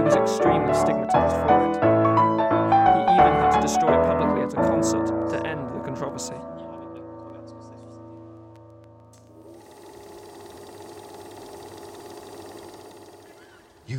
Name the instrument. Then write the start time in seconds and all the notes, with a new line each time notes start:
grand piano
Already playing: A1 A2 A4 C#5 E5
0.06 D5
0.12 G3 A3 C#4 G4 A4 C#5
0.39 F#4 A4 D5
0.45 D1 D2
0.69 E5
0.80 F#3 A3 D4
1.09 F#5
1.14 E1 E2 D5 E5 G#5
1.48 E3 G#3 D4 B4 D5 F#5
1.82 A1 A2 A4 C#5 E5
2.05 C#6
2.17 E3 A3 C#4 B5
2.38 C#5 E5 A5
2.50 A1 A2
2.72 G5
2.85 G3 A3 C#4 F#5
3.08 G5
3.18 D1 D2 A4 D5 F#5
3.41 F#5
3.53 F#3 A3 D4 G#5
3.74 F#5
3.87 E1 E2 G#4 B4 E5
4.23 G#3 B3 D4
4.56 A1 E2 E3 A3 C#4 E4 A5